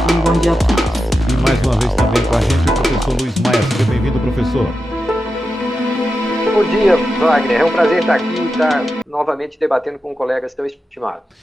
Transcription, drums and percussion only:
0.00 snare
0.09 snare, closed hi-hat, ride
0.26 closed hi-hat, ride
0.35 snare, closed hi-hat
0.43 closed hi-hat, ride
0.52 snare
0.60 kick, closed hi-hat, ride
0.69 snare, closed hi-hat
0.78 snare, closed hi-hat, ride
0.86 kick, snare, closed hi-hat
0.95 snare, closed hi-hat, ride
1.12 kick, closed hi-hat, ride
1.21 snare
1.29 snare, closed hi-hat, ride
1.38 snare
1.47 snare, closed hi-hat, open hi-hat
1.55 ride
1.64 kick, closed hi-hat, ride
1.72 snare, closed hi-hat
1.81 closed hi-hat, ride
1.98 kick, closed hi-hat, ride
2.16 snare, closed hi-hat, ride
2.24 snare, closed hi-hat
2.33 snare, closed hi-hat, open hi-hat
2.41 snare, open hi-hat
2.50 snare, closed hi-hat, open hi-hat
2.59 snare
2.67 snare, closed hi-hat, ride
2.76 snare, closed hi-hat
2.85 snare, closed hi-hat, ride
2.93 snare
3.02 closed hi-hat, ride
3.10 snare, closed hi-hat
3.19 closed hi-hat, ride
3.28 snare
3.36 closed hi-hat, high tom, ride
3.45 snare, closed hi-hat
3.53 snare, closed hi-hat, open hi-hat
3.62 snare, closed hi-hat, open hi-hat, mid tom
3.71 snare, closed hi-hat, open hi-hat
3.75 snare, open hi-hat
3.79 snare, mid tom, open hi-hat
3.88 closed hi-hat
4.05 closed hi-hat
4.22 closed hi-hat
4.40 closed hi-hat
4.48 closed hi-hat
4.57 closed hi-hat
4.74 closed hi-hat
4.91 closed hi-hat
5.00 closed hi-hat
5.09 closed hi-hat
5.26 closed hi-hat
5.43 closed hi-hat
5.60 closed hi-hat
5.78 closed hi-hat
5.86 closed hi-hat
5.95 closed hi-hat
6.12 closed hi-hat
6.29 closed hi-hat
6.38 closed hi-hat
6.47 closed hi-hat
6.64 closed hi-hat
6.81 closed hi-hat
6.98 closed hi-hat
7.16 closed hi-hat
7.24 closed hi-hat
7.33 closed hi-hat
7.50 closed hi-hat
7.67 closed hi-hat
7.76 closed hi-hat
7.85 closed hi-hat
8.02 closed hi-hat
8.19 closed hi-hat
8.36 closed hi-hat
8.54 closed hi-hat
8.62 closed hi-hat
8.71 closed hi-hat
8.88 closed hi-hat

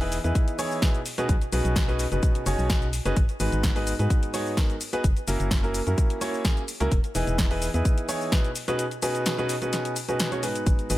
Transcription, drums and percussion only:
0.01 open hi-hat, cabasa
0.12 open hi-hat, cabasa
0.24 closed hi-hat, cabasa
0.35 kick, closed hi-hat, cabasa
0.48 closed hi-hat, cabasa
0.59 open hi-hat, cabasa
0.71 cabasa
0.82 kick, snare, closed hi-hat, cabasa
0.95 closed hi-hat, cabasa
1.06 open hi-hat, cabasa
1.18 closed hi-hat, cabasa
1.29 kick, closed hi-hat, cabasa
1.42 closed hi-hat, cabasa
1.52 open hi-hat, cabasa
1.65 closed hi-hat, cabasa
1.76 kick, snare, closed hi-hat, cabasa
1.88 cabasa
1.99 open hi-hat, cabasa
2.12 closed hi-hat, cabasa
2.23 kick, closed hi-hat, cabasa
2.35 closed hi-hat, cabasa
2.46 open hi-hat, cabasa
2.59 cabasa
2.70 kick, snare, closed hi-hat, cabasa
2.82 closed hi-hat, cabasa
2.93 open hi-hat, cabasa
3.06 closed hi-hat, cabasa
3.16 kick, closed hi-hat, cabasa
3.29 closed hi-hat, cabasa
3.40 open hi-hat, cabasa
3.52 closed hi-hat, cabasa
3.63 kick, snare, closed hi-hat, cabasa
3.76 open hi-hat, cabasa
3.87 open hi-hat, cabasa
3.99 closed hi-hat, cabasa
4.10 kick, closed hi-hat, cabasa
4.23 closed hi-hat, cabasa
4.34 open hi-hat, cabasa
4.46 cabasa
4.57 kick, snare, closed hi-hat, cabasa
4.70 closed hi-hat, cabasa
4.81 open hi-hat, cabasa
4.93 closed hi-hat, cabasa
5.04 kick, closed hi-hat, cabasa
5.17 closed hi-hat, cabasa
5.28 open hi-hat, cabasa
5.40 closed hi-hat, cabasa
5.51 kick, snare, closed hi-hat, cabasa
5.63 cabasa
5.74 open hi-hat, cabasa
5.87 closed hi-hat, cabasa
5.98 kick, closed hi-hat, cabasa
6.10 closed hi-hat, cabasa
6.21 open hi-hat, cabasa
6.34 cabasa
6.45 kick, snare, closed hi-hat, cabasa
6.57 closed hi-hat, cabasa
6.68 open hi-hat, cabasa
6.81 closed hi-hat, cabasa
6.91 kick, closed hi-hat, cabasa
7.04 closed hi-hat, cabasa
7.15 open hi-hat, cabasa
7.27 closed hi-hat, cabasa
7.38 kick, snare, closed hi-hat, cabasa
7.51 open hi-hat, cabasa
7.62 open hi-hat, cabasa
7.74 closed hi-hat, cabasa
7.85 kick, closed hi-hat, cabasa
7.98 closed hi-hat, cabasa
8.09 open hi-hat, cabasa
8.21 cabasa
8.32 kick, snare, closed hi-hat, cabasa
8.45 closed hi-hat, cabasa
8.56 open hi-hat, cabasa
8.68 closed hi-hat, cabasa
8.79 closed hi-hat, cabasa
8.91 closed hi-hat, cabasa
9.02 open hi-hat, cabasa
9.15 closed hi-hat, cabasa
9.26 snare, closed hi-hat, cabasa
9.38 cabasa
9.49 open hi-hat, cabasa
9.62 closed hi-hat, cabasa
9.73 snare, closed hi-hat, cabasa
9.85 closed hi-hat, cabasa
9.96 open hi-hat, cabasa
10.09 closed hi-hat, cabasa
10.20 snare, closed hi-hat, cabasa
10.32 closed hi-hat, cabasa
10.43 open hi-hat, cabasa
10.55 closed hi-hat, cabasa
10.66 kick, closed hi-hat, cabasa
10.79 closed hi-hat, cabasa
10.90 open hi-hat, cabasa

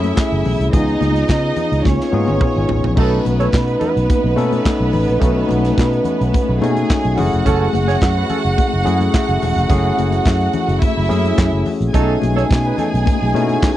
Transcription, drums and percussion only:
0.04 closed hi-hat, high conga
0.16 kick, snare, clap, closed hi-hat, muted conga
0.45 open hi-hat, low conga
0.61 closed hi-hat
0.73 kick, closed hi-hat, low conga
0.88 closed hi-hat
1.01 closed hi-hat, muted conga, high conga
1.15 closed hi-hat, high conga
1.28 kick, snare, clap, closed hi-hat
1.56 closed hi-hat, muted conga, low conga
1.73 closed hi-hat
1.84 kick, snare, muted conga, high conga
2.01 snare
2.13 muted conga, high conga
2.28 high tom, high conga
2.41 kick, mid tom, muted conga
2.69 floor tom, low conga
2.84 floor tom
2.97 kick, crash, muted conga
3.25 closed hi-hat, muted conga, high conga
3.40 closed hi-hat, high conga
3.52 kick, snare, clap, closed hi-hat, muted conga
3.68 closed hi-hat
3.81 closed hi-hat, low conga
3.97 closed hi-hat
4.10 kick, closed hi-hat, high conga
4.38 closed hi-hat, muted conga, high conga
4.52 closed hi-hat, high conga
4.65 kick, snare, clap, closed hi-hat, muted conga
4.93 open hi-hat, low conga
5.09 closed hi-hat
5.21 kick, closed hi-hat, muted conga
5.49 closed hi-hat, muted conga, high conga
5.63 snare, closed hi-hat, high conga
5.77 kick, snare, clap, closed hi-hat, muted conga
5.93 closed hi-hat
6.04 closed hi-hat, low conga
6.21 closed hi-hat
6.33 kick, closed hi-hat, high conga
6.62 closed hi-hat, muted conga, high conga
6.77 closed hi-hat, high conga
6.90 kick, snare, clap, closed hi-hat
7.05 closed hi-hat
7.18 open hi-hat, low conga
7.33 closed hi-hat
7.46 kick, closed hi-hat, muted conga
7.73 closed hi-hat, muted conga, high conga
7.88 snare, closed hi-hat, high conga
8.01 kick, snare, clap, closed hi-hat
8.30 closed hi-hat, muted conga, low conga
8.46 closed hi-hat
8.58 kick, closed hi-hat, high conga
8.86 closed hi-hat, muted conga, high conga
9.01 closed hi-hat, high conga
9.14 kick, snare, clap, closed hi-hat, muted conga
9.29 closed hi-hat
9.42 open hi-hat, low conga
9.58 closed hi-hat
9.70 kick, closed hi-hat
9.98 closed hi-hat, muted conga, high conga
10.12 closed hi-hat, high conga
10.25 kick, snare, clap, closed hi-hat
10.41 closed hi-hat
10.53 closed hi-hat, muted conga, low conga
10.69 closed hi-hat
10.82 kick, closed hi-hat, muted conga, high conga
11.10 closed hi-hat, muted conga, high conga
11.24 closed hi-hat, high conga
11.38 kick, snare, clap, closed hi-hat
11.66 open hi-hat, low conga
11.82 closed hi-hat
11.94 kick, closed hi-hat, muted conga
12.22 closed hi-hat, high conga
12.36 closed hi-hat, high conga
12.50 kick, snare, clap, closed hi-hat, muted conga
12.78 closed hi-hat, muted conga, low conga
12.95 closed hi-hat
13.06 kick, closed hi-hat, muted conga, high conga
13.34 closed hi-hat, muted conga, high conga
13.49 closed hi-hat, high conga
13.62 kick, snare, clap, closed hi-hat

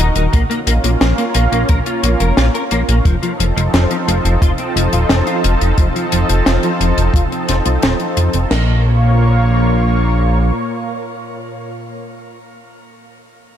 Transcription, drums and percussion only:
0.15 closed hi-hat
0.33 kick, closed hi-hat
0.51 closed hi-hat
0.67 closed hi-hat
0.84 closed hi-hat
1.01 snare, closed hi-hat
1.18 closed hi-hat
1.34 closed hi-hat
1.53 closed hi-hat
1.69 kick, closed hi-hat
1.86 closed hi-hat
2.03 closed hi-hat
2.20 closed hi-hat
2.37 snare, closed hi-hat
2.55 closed hi-hat
2.71 closed hi-hat
2.89 closed hi-hat
3.05 kick, closed hi-hat
3.23 closed hi-hat
3.40 closed hi-hat
3.58 closed hi-hat
3.74 snare, closed hi-hat
3.91 closed hi-hat
4.08 closed hi-hat
4.25 closed hi-hat
4.42 kick, closed hi-hat
4.58 closed hi-hat
4.77 closed hi-hat
4.93 closed hi-hat
5.09 snare, closed hi-hat
5.27 closed hi-hat
5.44 closed hi-hat
5.61 closed hi-hat
5.78 kick, closed hi-hat
5.96 closed hi-hat
6.12 closed hi-hat
6.29 closed hi-hat
6.46 snare, closed hi-hat
6.63 closed hi-hat
6.81 closed hi-hat
6.98 closed hi-hat
7.14 kick, closed hi-hat
7.32 closed hi-hat
7.49 snare, closed hi-hat
7.65 closed hi-hat
7.82 snare, closed hi-hat
8.00 closed hi-hat
8.17 closed hi-hat
8.33 closed hi-hat
8.51 snare, crash

